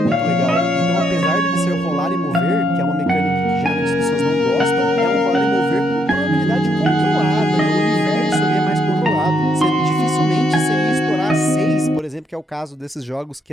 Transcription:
0.05 A#2 C#5
0.12 F5
0.24 F3
0.42 C#4
0.48 F5
0.61 F4
0.79 F3
0.98 C#4
1.04 D#5
1.17 F3
1.23 C#5
1.35 C#4
1.53 F3
1.72 A#4
1.92 C#4
2.10 F4
2.31 F3 F5
2.49 C#4
2.68 F3
2.86 C#4
3.06 F#2 A#4 F#5
3.25 C#3
3.44 A#3
3.63 C#4 G#5
3.82 C#3
3.99 A#3
4.19 C#3
4.39 A#3
4.58 C#3 F#5
4.78 C#5
4.95 A#3 F5
5.14 C#4
5.33 C#3 F#5
5.51 A#3
5.71 C#3
5.89 A#3
6.09 F#2 G#4 G#5
6.28 D#3
6.45 F#3
6.64 A#3
6.82 D#3 F#5
7.01 F#3
7.20 D#3
7.39 F#3
7.57 D#3 D#5
7.76 A#4
7.95 F#3
8.13 A#3
8.32 D#3 F#5
8.50 F#3
8.69 D#3
8.89 F#3
9.06 G#2 F#4 A#5
9.24 D#3
9.42 C4
9.60 D#4 C6
9.79 D#3
9.98 C4
10.18 D#3
10.37 C4
10.54 D#3 G#5
10.72 C5
10.91 C4
11.10 D#4
11.30 D#3 D#5
11.47 C4
11.67 D#3
11.86 C4

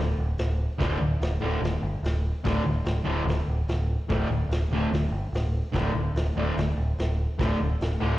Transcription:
Already playing: D1
0.18 D1
0.38 D1, snare, open hi-hat
0.78 D1 D2 A2 D3, kick, snare, open hi-hat
1.01 D1
1.21 D1, snare, open hi-hat
1.41 D1 D2 A2 D3
1.62 D1, snare, open hi-hat
1.82 G1
2.03 D1, snare, open hi-hat
2.44 D1 D2 A2 D3, kick, snare, open hi-hat
2.66 D1
2.85 D1, snare, open hi-hat
3.05 D1 D2 A2 D3
3.25 D1, open hi-hat
3.30 snare
3.48 D1
3.68 D1, snare, open hi-hat
4.09 D1 D2 A2 D3, kick, snare, open hi-hat
4.28 D1
4.49 D1, snare, open hi-hat
4.71 D1 D2 A2 D3
4.92 D1, snare, open hi-hat
5.11 G1
5.33 D1, snare, open hi-hat
5.73 D1 D2 A2 D3, kick, snare, open hi-hat
5.94 D1
6.15 D1, snare, open hi-hat
6.36 D1 D2 A2 D3
6.57 D1, snare, open hi-hat
6.78 D1
6.99 D1, snare, open hi-hat
7.39 D1 D2 A2 D3, kick, snare, open hi-hat
7.60 D1
7.81 D1, snare, open hi-hat
8.00 D1 D2 A2 D3

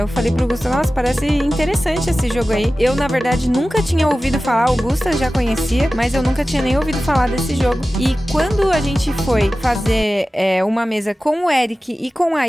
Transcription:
Already playing: E3
0.16 E1 E3, open hi-hat
0.27 E2, closed hi-hat
0.39 E4, kick, closed hi-hat
0.50 F#3, cross-stick
0.61 E1, kick, open hi-hat
0.73 G3, closed hi-hat
0.84 C4, kick, closed hi-hat
1.06 F#1, open hi-hat
1.18 cross-stick, closed hi-hat
1.29 E3, kick, closed hi-hat
1.40 F#3, cross-stick
1.51 E1 E3, open hi-hat
1.63 closed hi-hat
1.74 F#3, kick, closed hi-hat
1.96 E1 E3, open hi-hat
2.08 B1, closed hi-hat
2.19 E4, kick, closed hi-hat
2.30 F#3, cross-stick
2.41 E1, kick, open hi-hat
2.53 G3, closed hi-hat
2.64 C4, kick, closed hi-hat
2.87 E1, open hi-hat
2.98 cross-stick, closed hi-hat
3.09 E3, closed hi-hat
3.21 F#3, cross-stick
3.32 E1 E3, open hi-hat
3.43 closed hi-hat
3.54 F#3, closed hi-hat
3.77 E1 E3, open hi-hat
3.88 E2, closed hi-hat
3.99 E4, closed hi-hat
4.11 F#3, cross-stick
4.22 E1, open hi-hat
4.33 G3, closed hi-hat
4.44 C4, closed hi-hat
4.67 E1, open hi-hat
4.79 cross-stick, closed hi-hat
4.90 E3, kick, closed hi-hat, tambourine
5.01 F#3, cross-stick, tambourine
5.12 E1 E3 B3 E4 G4, open hi-hat, tambourine
5.24 closed hi-hat, tambourine
5.35 F#3, kick, closed hi-hat, tambourine
5.46 B3 E4 G4, tambourine
5.57 E1 E3, open hi-hat, tambourine
5.69 B1, closed hi-hat, tambourine
5.80 B3 E4 G4, kick, closed hi-hat, tambourine
5.92 F#3, cross-stick, tambourine
6.02 E1, kick, open hi-hat, tambourine
6.14 G3, closed hi-hat, tambourine
6.25 B3 E4 G4, kick, closed hi-hat, tambourine
6.37 tambourine
6.48 E1, open hi-hat, tambourine
6.59 B3 E4 G4, cross-stick, closed hi-hat, tambourine
6.70 E3, kick, closed hi-hat, tambourine
6.82 F#3, cross-stick, tambourine
6.93 E1 E3 B3 E4 G4, open hi-hat, tambourine
7.04 closed hi-hat, tambourine
7.15 F#3, kick, closed hi-hat, tambourine
7.27 B3 E4 G4, tambourine
7.38 E1 E3, open hi-hat, tambourine
7.49 E2, closed hi-hat, tambourine
7.60 B3 E4 G4, kick, closed hi-hat, tambourine
7.72 F#3, cross-stick, tambourine
7.83 E1, kick, open hi-hat, tambourine
7.94 G3, closed hi-hat, tambourine
8.05 B3 E4 G4, kick, closed hi-hat, tambourine
8.17 tambourine
8.28 F#1, open hi-hat, tambourine
8.40 B3 E4 G4, cross-stick, closed hi-hat, tambourine
8.51 E3, kick, closed hi-hat, tambourine
8.62 F#3, cross-stick, tambourine
8.73 E1 E3 B3 E4 G4, open hi-hat, tambourine
8.85 closed hi-hat, tambourine
8.96 F#3, kick, closed hi-hat, tambourine
9.07 B3 E4 G4, tambourine
9.18 E1 E3, open hi-hat, tambourine
9.30 B1, closed hi-hat, tambourine
9.41 B3 E4 G4, kick, closed hi-hat, tambourine
9.52 F#3, cross-stick, tambourine
9.63 E1, kick, open hi-hat, tambourine
9.75 G3, closed hi-hat, tambourine
9.86 B3 E4 G4, kick, closed hi-hat, tambourine
9.97 tambourine

